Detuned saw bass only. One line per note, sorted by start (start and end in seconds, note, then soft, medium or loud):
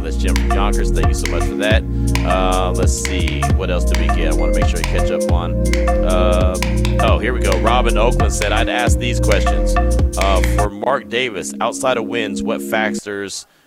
0.00 0.57 A#1 medium
0.58 1.47 F1 loud
1.71 2.37 A#1 loud
2.38 2.59 F1 loud
2.60 3.06 A#1 medium
3.05 3.49 C#2 loud
3.50 4.16 A#1 loud
4.17 5.05 F1 loud
5.29 5.95 A#1 medium
5.96 6.17 F1 loud
6.18 7.07 A#1 medium
7.08 7.74 A#1 loud
7.75 8.63 F1 loud
8.87 9.53 A#1 medium
9.54 9.75 F1 loud
9.76 10.20 A#1 medium
10.21 10.65 A#1 loud